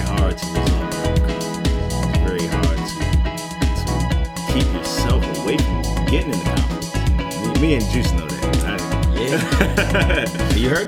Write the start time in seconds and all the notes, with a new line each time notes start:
Already playing: B1 E3 D#5 G#5 B5
0.06 muted clean electric guitar stroke, closed hi-hat, high conga, cabasa
0.17 E2 D#4 E4 G#4, kick, closed hi-hat, cabasa
0.31 closed hi-hat
0.42 muted clean electric guitar stroke, cross-stick, open hi-hat, high conga, cabasa
0.54 B1 E3 G#3 B3 D#4 E4 F#4 G#4, closed hi-hat, low conga, cabasa
0.67 kick, snare, closed hi-hat, cabasa
0.80 E3 G#3 B3 B4 D#5, muted clean electric guitar stroke, high conga, cabasa
0.92 muted picked electric bass stroke, cross-stick, open hi-hat, cabasa
1.04 E1 D#4 E4 B4, closed hi-hat, cabasa
1.16 kick, closed hi-hat, high conga, cabasa
1.28 D#4 E4 G#4, snare
1.41 open hi-hat, cabasa
1.54 closed hi-hat, high conga, cabasa
1.65 D#4 E4 G#4, kick, snare, closed hi-hat, cabasa
1.79 E1
1.90 B1, open hi-hat, cabasa
2.02 muted clean electric guitar stroke, cross-stick, closed hi-hat, high conga, cabasa
2.14 E2 D#4 E4 G#4, kick, closed hi-hat, cabasa
2.28 closed hi-hat
2.38 muted clean electric guitar stroke, cross-stick, open hi-hat, high conga, cabasa
2.51 B1 E3 G#3 B3 D#4 E4 G#4 B4, closed hi-hat, low conga, cabasa
2.63 kick, snare, closed hi-hat, cabasa
2.76 E3 G#3 B3 D#4 F#4, muted clean electric guitar stroke, snare, high conga, cabasa
2.88 muted picked electric bass stroke, open hi-hat, cabasa
3.00 E1 D#4 E4 G#4, open hi-hat, cabasa
3.13 kick, closed hi-hat, high conga, cabasa
3.25 D#4 E4 G#4, low conga
3.37 open hi-hat, cabasa
3.51 closed hi-hat, high conga, cabasa
3.61 D#4 E4 G#4, kick, snare, closed hi-hat, cabasa
3.76 E1
3.87 B1 E3 G#3 B3 D#4 F#4, open hi-hat, cabasa
3.99 muted clean electric guitar stroke, closed hi-hat, high conga, cabasa
4.10 C#2 C#4 E4 B4 C#5, kick, closed hi-hat, cabasa
4.25 closed hi-hat
4.35 muted clean electric guitar stroke, cross-stick, open hi-hat, high conga, cabasa
4.48 B1 E3 B3 C#4 D#4 E4 G#4 B4, closed hi-hat, low conga, cabasa
4.60 kick, snare, closed hi-hat, cabasa
4.72 E3 B3 C#4 C#5 D#5, muted clean electric guitar stroke, high conga, cabasa
4.85 muted picked electric bass stroke, cross-stick, open hi-hat, cabasa
4.97 G#1 C#4 E4 B4, closed hi-hat, cabasa
5.10 kick, closed hi-hat, high conga, cabasa
5.22 C#4 E4 B4, snare
5.34 open hi-hat, cabasa
5.47 closed hi-hat, high conga, cabasa
5.58 C#4 E4 B4, kick, snare, closed hi-hat, cabasa
5.72 G#1
5.83 G#1, open hi-hat, cabasa
5.96 muted clean electric guitar stroke, cross-stick, closed hi-hat, high conga, cabasa
6.07 C#2 C#4 E4 B4, kick, closed hi-hat, cabasa
6.21 closed hi-hat
6.32 muted clean electric guitar stroke, cross-stick, open hi-hat, high conga, cabasa
6.45 B1 E3 B3 C#4 D#4 E4 B4 C#5, closed hi-hat, low conga, cabasa
6.56 kick, snare, closed hi-hat, cabasa
6.70 E3 B3 C#4 D#4 G#4, muted clean electric guitar stroke, snare, high conga, cabasa
6.82 muted picked electric bass stroke, open hi-hat, cabasa
6.94 G#1 C#4 E4 F#4, closed hi-hat, cabasa
7.06 kick, closed hi-hat, high conga, cabasa
7.19 C#4 E4 B4, low conga
7.31 open hi-hat, cabasa
7.44 E3 B3 C#4 D#4 G#4, closed hi-hat, high conga, cabasa
7.55 C#4 E4 C#5, kick, snare, closed hi-hat, cabasa
7.69 G#1
7.80 G#1, open hi-hat, cabasa
7.93 muted clean electric guitar stroke, closed hi-hat, high conga, cabasa
8.05 C#2 C#4 E4 B4, kick, closed hi-hat, cabasa
8.18 closed hi-hat
8.29 muted clean electric guitar stroke, cross-stick, open hi-hat, high conga, cabasa
8.42 B1 E3 B3 C#4 D#4 E4 G#4 B4, closed hi-hat, low conga, cabasa
8.53 kick, snare, closed hi-hat, cabasa
8.66 E3 B3 C#4 C#5 D#5, muted clean electric guitar stroke, high conga, cabasa
8.78 muted picked electric bass stroke, cross-stick, open hi-hat, cabasa
8.91 G#1 C#4 E4 B4, closed hi-hat, cabasa
9.03 kick, closed hi-hat, high conga, cabasa
9.16 C#4 E4 B4, snare
9.27 open hi-hat, cabasa
9.40 closed hi-hat, high conga, cabasa
9.52 C#4 E4 B4, kick, snare, closed hi-hat, cabasa
9.66 G#1
9.77 G#1, open hi-hat, cabasa
9.89 muted clean electric guitar stroke, cross-stick, closed hi-hat, high conga, cabasa
10.01 C#2 C#4 E4 B4, kick, closed hi-hat, cabasa
10.15 closed hi-hat
10.26 muted clean electric guitar stroke, cross-stick, open hi-hat, high conga, cabasa
10.39 B1 E3 B3 C#4 D#4 E4 B4 C#5, closed hi-hat, low conga, cabasa
10.50 kick, snare, closed hi-hat, cabasa
10.64 E3 B3 C#4 D#4 G#4, muted clean electric guitar stroke, snare, high conga, cabasa
10.75 muted picked electric bass stroke, open hi-hat, cabasa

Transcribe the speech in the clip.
hard to resolve your own conflicts. It's very hard to to keep yourself away from getting into conflicts. You know, me, me and Juice know that. I, Yeah. you heard